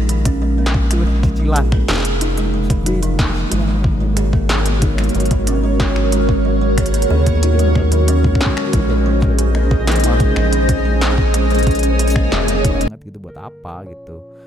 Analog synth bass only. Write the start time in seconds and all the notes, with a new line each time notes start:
Already playing: A#1
1.89 F1
3.19 F1
3.52 G#1
5.15 G#1
7.10 D#2
8.73 A#1
10.36 A#1
12.32 F1